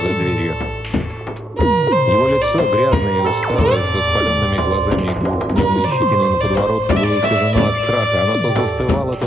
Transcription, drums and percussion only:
0.44 tombak ka soft
0.60 tombak tek medium
0.60 frame drum medium
0.94 frame drum medium
0.94 tombak dum medium
1.27 tombak tek medium
1.27 frame drum medium
1.59 tombak dum medium
1.59 frame drum medium
2.42 tombak ka soft
2.58 tombak tek medium
2.58 frame drum medium
2.93 tombak dum medium
2.93 frame drum loud
3.26 tombak tek medium
3.59 tombak dum medium
3.59 frame drum medium
3.92 tombak ka soft
4.25 tombak ka soft
4.58 tombak tek medium
4.58 frame drum medium
4.91 tombak tek soft
4.91 frame drum medium
4.99 tombak ka medium
5.07 tombak tek medium
5.16 tombak ka medium
5.25 tombak tek medium
5.33 tombak ka medium
5.41 tombak tek medium
5.49 tombak ka medium
5.57 riq medium
5.57 tombak dum medium
5.57 frame drum medium
6.41 tombak ka soft
6.57 riq soft
6.57 tombak tek medium
6.57 frame drum medium
6.89 riq medium
6.89 tombak dum medium
6.89 frame drum loud
7.22 riq soft
7.22 tombak tek medium
7.22 frame drum medium
7.56 riq medium
7.56 tombak dum medium
7.56 frame drum medium
8.56 riq soft
8.56 tombak tek medium
8.56 frame drum medium
8.89 riq medium
8.89 tombak dum medium
8.89 frame drum medium
9.22 riq soft
9.22 tombak tek medium

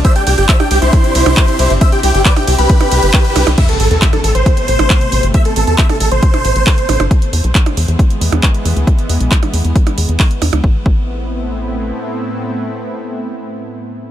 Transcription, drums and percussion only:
0.05 kick loud
0.05 closed hi-hat medium
0.05 ride medium
0.16 closed hi-hat soft
0.27 open hi-hat loud
0.27 ride medium
0.38 closed hi-hat soft
0.49 kick loud
0.49 clap loud
0.49 closed hi-hat medium
0.49 ride medium
0.60 closed hi-hat soft
0.60 percussion blips medium
0.71 open hi-hat loud
0.71 ride medium
0.82 closed hi-hat soft
0.93 kick loud
0.93 closed hi-hat medium
0.93 ride medium
1.04 closed hi-hat soft
1.15 open hi-hat loud
1.15 ride medium
1.26 closed hi-hat soft
1.26 percussion blips medium
1.37 kick loud
1.37 clap loud
1.37 closed hi-hat medium
1.37 ride medium
1.48 closed hi-hat soft
1.59 open hi-hat loud
1.59 ride medium
1.70 closed hi-hat soft
1.81 kick loud
1.81 closed hi-hat medium
1.81 ride medium
1.92 closed hi-hat soft
2.03 open hi-hat loud
2.03 ride medium
2.15 closed hi-hat soft
2.25 kick loud
2.25 clap loud
2.25 closed hi-hat medium
2.36 closed hi-hat soft
2.36 percussion blips medium
2.48 open hi-hat loud
2.48 ride medium
2.59 closed hi-hat soft
2.69 kick loud
2.69 closed hi-hat medium
2.69 ride medium
2.81 closed hi-hat soft
2.81 percussion blips medium
2.92 open hi-hat loud
2.92 ride medium
3.03 closed hi-hat soft
3.14 kick loud
3.14 clap loud
3.14 open hi-hat medium
3.25 closed hi-hat soft
3.36 open hi-hat loud
3.36 ride medium
3.36 percussion blips medium
3.47 closed hi-hat soft
3.47 percussion blips medium
3.58 kick loud
3.58 closed hi-hat medium
3.58 crash medium
3.69 closed hi-hat soft
3.80 open hi-hat loud
3.91 closed hi-hat soft
4.02 kick loud
4.02 clap loud
4.02 closed hi-hat medium
4.13 closed hi-hat soft
4.13 percussion blips medium
4.24 open hi-hat loud
4.35 closed hi-hat soft
4.46 kick loud
4.46 closed hi-hat medium
4.57 closed hi-hat soft
4.68 open hi-hat loud
4.79 closed hi-hat soft
4.79 percussion blips medium
4.90 kick loud
4.90 clap loud
4.90 closed hi-hat medium
5.01 closed hi-hat soft
5.12 open hi-hat loud
5.23 closed hi-hat soft
5.34 kick loud
5.34 closed hi-hat medium
5.45 closed hi-hat soft
5.56 open hi-hat loud
5.67 closed hi-hat soft
5.78 kick loud
5.78 clap loud
5.78 closed hi-hat medium
5.89 closed hi-hat soft
5.89 percussion blips medium
6.00 open hi-hat loud
6.12 closed hi-hat soft
6.23 kick loud
6.23 closed hi-hat medium
6.34 closed hi-hat soft
6.34 percussion blips medium
6.45 open hi-hat loud
6.56 closed hi-hat soft
6.67 kick loud
6.67 clap loud
6.67 open hi-hat medium
6.78 closed hi-hat soft
6.89 open hi-hat loud
6.89 percussion blips medium
7.00 closed hi-hat soft
7.00 percussion blips medium
7.11 kick loud
7.11 closed hi-hat medium
7.22 closed hi-hat soft
7.33 open hi-hat loud
7.44 closed hi-hat soft
7.55 kick loud
7.55 clap loud
7.55 closed hi-hat medium
7.66 closed hi-hat soft
7.66 percussion blips medium
7.77 open hi-hat loud
7.88 closed hi-hat soft
7.99 kick loud
7.99 closed hi-hat medium
8.10 closed hi-hat soft
8.21 open hi-hat loud
8.32 closed hi-hat soft
8.32 percussion blips medium
8.43 kick loud
8.43 clap loud
8.43 closed hi-hat medium
8.54 closed hi-hat soft
8.65 open hi-hat loud
8.77 closed hi-hat soft
8.87 kick loud
8.87 closed hi-hat medium
8.99 closed hi-hat soft
9.09 open hi-hat loud
9.21 closed hi-hat soft
9.31 kick loud
9.31 clap loud
9.31 closed hi-hat medium
9.43 closed hi-hat soft
9.43 percussion blips medium
9.54 open hi-hat loud
9.65 closed hi-hat soft
9.76 kick loud
9.76 closed hi-hat medium
9.87 closed hi-hat soft
9.87 percussion blips medium
9.98 open hi-hat loud
10.09 closed hi-hat soft
10.20 kick loud
10.20 clap loud
10.20 open hi-hat medium
10.31 closed hi-hat soft
10.42 open hi-hat loud
10.42 percussion blips medium
10.53 closed hi-hat soft
10.53 percussion blips medium
10.64 kick loud
10.86 kick loud

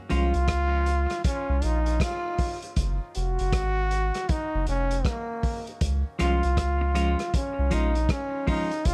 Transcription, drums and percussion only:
0.10 closed hi-hat medium
0.34 closed hi-hat soft
0.48 kick medium
0.48 cross-stick loud
0.48 closed hi-hat medium
0.86 closed hi-hat medium
1.10 cross-stick medium
1.10 closed hi-hat soft
1.24 kick loud
1.24 closed hi-hat medium
1.62 closed hi-hat medium
1.86 closed hi-hat soft
2.00 kick loud
2.00 cross-stick loud
2.00 closed hi-hat medium
2.38 kick medium
2.38 open hi-hat medium
2.62 closed hi-hat medium
2.76 kick loud
2.76 closed hi-hat medium
3.15 closed hi-hat medium
3.39 closed hi-hat soft
3.52 kick loud
3.52 cross-stick medium
3.52 closed hi-hat medium
3.91 closed hi-hat medium
4.14 cross-stick medium
4.14 closed hi-hat medium
4.29 kick loud
4.29 closed hi-hat medium
4.67 closed hi-hat medium
4.91 closed hi-hat soft
5.05 kick loud
5.05 cross-stick loud
5.05 closed hi-hat medium
5.43 kick medium
5.43 open hi-hat medium
5.67 closed hi-hat medium
5.81 kick loud
5.81 closed hi-hat medium
6.19 cross-stick medium
6.19 closed hi-hat medium
6.43 closed hi-hat soft
6.57 kick loud
6.57 cross-stick loud
6.57 closed hi-hat loud
6.95 closed hi-hat medium
7.19 cross-stick medium
7.19 closed hi-hat soft
7.34 kick loud
7.34 closed hi-hat medium
7.71 closed hi-hat medium
7.95 closed hi-hat soft
8.09 kick loud
8.09 cross-stick loud
8.09 closed hi-hat medium
8.47 kick medium
8.47 open hi-hat medium
8.71 closed hi-hat soft
8.85 kick medium
8.85 closed hi-hat medium

